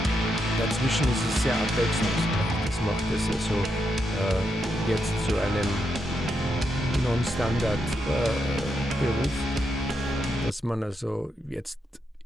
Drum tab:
RD |x-x-x-x-x-x-----|x-x-x-x-x-x-x-x-|x-x-x-x-x-x-x-x-|x-x-x-x-x-x-x-x-|
SD |----o----o--o---|----o-------o---|--o-o-------o---|----o-------o---|
T1 |-------------o--|----------------|----------------|----------------|
T2 |--------------o-|----------------|----------------|----------------|
FT |---------------o|----------------|----------------|----------------|
BD |o-----o-o-------|o-------o-o-----|o-------o-o-----|o-------o-o-----|